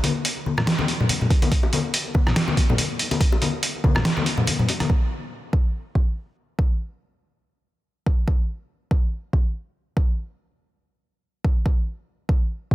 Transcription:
0.04 closed hi-hat medium
0.04 high conga medium
0.25 closed hi-hat medium
0.46 high conga medium
0.57 cross-stick medium
0.57 low conga medium
0.67 snare loud
0.67 closed hi-hat medium
0.79 high conga medium
0.88 closed hi-hat soft
0.88 high bongo soft
1.00 low conga medium
1.09 closed hi-hat medium
1.09 high conga medium
1.21 low conga medium
1.30 kick loud
1.30 closed hi-hat soft
1.30 high bongo soft
1.42 closed hi-hat soft
1.42 high conga medium
1.52 kick loud
1.52 closed hi-hat medium
1.63 high bongo medium
1.73 closed hi-hat medium
1.73 high conga medium
1.94 closed hi-hat medium
2.14 kick loud
2.14 high conga medium
2.27 cross-stick medium
2.27 low conga medium
2.36 snare loud
2.36 closed hi-hat medium
2.48 high conga medium
2.57 kick medium
2.57 closed hi-hat soft
2.57 high bongo soft
2.70 low conga loud
2.78 closed hi-hat medium
2.78 high conga medium
2.99 closed hi-hat medium
3.11 closed hi-hat soft
3.11 high bongo medium
3.11 high conga medium
3.21 kick loud
3.21 closed hi-hat medium
3.32 high bongo medium
3.42 closed hi-hat medium
3.42 high conga medium
3.63 closed hi-hat medium
3.84 kick medium
3.84 high conga medium
3.95 cross-stick medium
3.95 low conga medium
4.05 snare loud
4.05 closed hi-hat medium
4.17 high conga medium
4.26 closed hi-hat medium
4.26 high bongo soft
4.37 low conga loud
4.47 closed hi-hat medium
4.47 high conga medium
4.59 low conga medium
4.69 closed hi-hat medium
4.69 high bongo medium
4.80 cross-stick medium
4.80 closed hi-hat soft
4.80 high conga medium
4.90 kick loud
5.53 kick loud
5.95 kick medium
6.59 kick loud
8.06 kick loud
8.28 kick loud
8.91 kick loud
9.33 kick medium
9.97 kick loud
11.44 kick loud
11.66 kick loud
12.29 kick loud

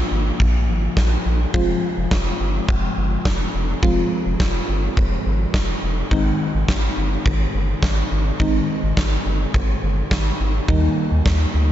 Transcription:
0.00 1.50 F3 medium
0.00 1.50 A#3 medium
0.00 1.50 D4 medium
0.00 1.50 F4 medium
0.11 0.31 G#1 medium
0.40 0.70 A#1 loud
0.40 kick loud
0.68 0.88 G#1 medium
0.97 1.17 A#1 loud
0.97 kick loud
0.97 snare loud
1.26 1.46 A#1 medium
1.54 1.74 F1 loud
1.54 3.79 F3 medium
1.54 3.79 G#3 medium
1.54 3.79 C4 medium
1.54 3.79 F4 medium
1.54 kick loud
1.97 2.07 F1 medium
2.11 2.31 F1 loud
2.11 kick loud
2.11 snare loud
2.40 2.60 G1 medium
2.69 2.88 F1 loud
2.69 kick loud
2.97 3.17 G1 medium
3.25 3.45 F1 loud
3.25 kick loud
3.25 snare loud
3.54 3.74 F1 loud
3.83 4.03 F1 loud
3.83 6.07 F3 medium
3.83 6.07 G#3 medium
3.83 6.07 C4 medium
3.83 6.07 F4 medium
3.83 kick loud
4.26 4.36 F1 medium
4.40 4.60 F1 loud
4.40 kick loud
4.40 snare loud
4.68 4.88 G1 medium
4.97 5.17 F1 loud
4.97 kick loud
5.26 5.46 G#1 medium
5.54 5.74 F1 medium
5.54 kick loud
5.54 snare loud
5.83 6.03 F1 medium
6.11 6.31 G#1 loud
6.11 8.36 D#3 medium
6.11 8.36 G#3 medium
6.11 8.36 C4 medium
6.11 8.36 D#4 medium
6.11 kick loud
6.54 6.64 G#1 medium
6.69 6.89 G#1 medium
6.69 kick loud
6.69 snare loud
6.97 7.17 G1 medium
7.26 7.46 G#1 loud
7.26 kick loud
7.54 7.74 G1 medium
7.83 8.03 G#1 loud
7.83 kick loud
7.83 snare loud
8.11 8.31 G#1 loud
8.40 8.60 G#1 loud
8.40 10.64 D#3 medium
8.40 10.64 G#3 medium
8.40 10.64 C4 medium
8.40 10.64 D#4 medium
8.40 kick loud
8.83 8.93 G#1 medium
8.97 9.17 G#1 loud
8.97 kick loud
8.97 snare loud
9.26 9.46 G1 loud
9.54 9.74 G#1 loud
9.54 kick loud
9.83 10.03 G1 medium
10.11 10.31 G#1 medium
10.11 kick loud
10.11 snare loud
10.40 10.60 G#1 medium
10.68 10.88 D#2 loud
10.68 11.71 D#3 medium
10.68 11.71 G3 medium
10.68 11.71 A#3 medium
10.68 11.71 D#4 medium
10.68 kick loud
11.11 11.21 D#2 medium
11.26 11.46 D#2 loud
11.26 kick loud
11.26 snare loud
11.54 11.71 D2 loud

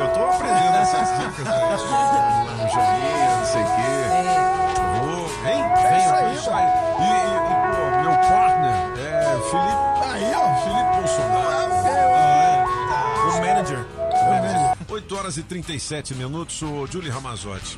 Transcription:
0.00 1.40 C#2 medium
0.00 2.02 F#2 medium
0.00 0.19 C#3 soft
0.00 0.35 F#4 medium
0.00 0.28 E5 medium
0.19 0.80 C#3 soft
0.26 0.39 F#5 medium
0.37 0.41 F#4 medium
0.37 0.50 F5 medium
0.41 0.45 E4 soft
0.41 0.48 F#4 medium
0.49 1.29 F#4 medium
0.49 1.17 F#5 medium
0.80 2.62 C#3 soft
1.41 3.82 C#2 medium
1.48 1.78 E5 medium
1.61 1.90 E4 medium
1.76 2.31 C#5 medium
1.91 2.41 C#4 medium
2.02 4.44 F#2 soft
2.58 3.24 C#3 medium
2.58 2.73 E5 medium
2.72 2.85 E4 medium
2.72 2.77 A5 medium
2.76 2.98 F#5 medium
2.86 3.14 F#4 medium
2.99 3.15 E5 medium
3.12 3.26 E4 medium
3.12 3.33 F#5 medium
3.24 5.03 C#3 medium
3.24 3.45 F#4 medium
3.33 3.42 F#5 medium
3.40 3.70 E5 medium
3.46 3.53 F#4 soft
3.53 3.82 E4 medium
3.68 3.84 F#5 medium
3.81 6.22 C#2 medium
3.81 4.21 F#4 medium
3.81 4.11 E5 medium
4.09 4.23 F#5 medium
4.22 4.33 F#4 medium
4.22 5.01 F#5 medium
4.35 5.13 F#4 medium
4.44 6.84 F#2 medium
5.03 5.63 C#3 medium
5.45 5.60 E5 medium
5.58 5.72 E4 medium
5.58 5.73 F5 loud
5.63 7.44 C#3 medium
5.72 6.36 F#4 medium
5.72 6.27 F#5 loud
6.23 8.63 C#2 medium
6.42 6.55 E5 medium
6.53 6.93 E4 medium
6.53 6.59 A5 medium
6.58 6.82 F#5 medium
6.81 9.22 F#2 soft
6.81 6.96 E5 medium
6.94 7.09 E4 medium
6.94 7.23 F#5 medium
6.94 6.99 A5 medium
7.08 7.36 F#4 medium
7.22 7.51 E5 medium
7.35 7.64 E4 medium
7.44 8.04 C#3 medium
7.49 7.64 F#5 medium
7.62 8.15 F#4 medium
7.62 7.70 F#5 medium
7.69 7.92 E5 medium
7.90 8.04 F#5 medium
8.04 9.84 C#3 medium
8.04 8.81 F#5 medium
8.17 8.94 F#4 medium
8.63 11.02 C#2 medium
9.12 9.40 E5 medium
9.23 11.62 F#2 soft
9.23 9.53 E4 medium
9.38 9.93 C#5 medium
9.52 10.03 C#4 medium
9.84 10.43 C#3 medium
10.21 10.35 E5 medium
10.34 10.72 E4 medium
10.34 10.62 F#5 medium
10.34 10.39 A5 medium
10.43 12.23 C#3 medium
10.60 10.74 E5 medium
10.73 10.88 E4 medium
10.73 11.01 F#5 medium
10.87 11.39 F#4 medium
11.02 13.42 C#2 medium
11.02 11.30 E5 medium
11.28 11.44 F#5 medium
11.41 11.80 F#4 medium
11.41 11.70 E5 medium
11.62 14.01 F#2 medium
11.69 11.82 F#5 medium
11.82 11.93 F#4 soft
11.82 11.90 F#5 medium
11.89 11.96 A5 medium
11.94 12.06 F#4 medium
11.94 12.67 F#5 loud
12.08 12.92 F#4 medium
12.23 12.83 C#3 medium
12.65 12.76 C#6 medium
12.76 12.92 B5 medium
12.83 14.60 C#3 medium
12.87 13.03 B4 medium
12.87 13.05 A5 medium
13.03 13.58 A4 medium
13.03 13.19 B5 medium
13.18 13.34 C#6 medium
13.33 13.45 E5 medium
13.42 14.73 C#2 medium
13.42 13.62 F#5 medium
13.57 13.82 F#4 soft
13.57 13.72 C#5 medium
13.98 14.73 F#2 medium
13.98 14.14 E5 medium
14.12 14.39 F#5 loud
14.38 14.54 E5 medium
14.52 14.73 F#5 medium
14.60 14.73 C#3 medium

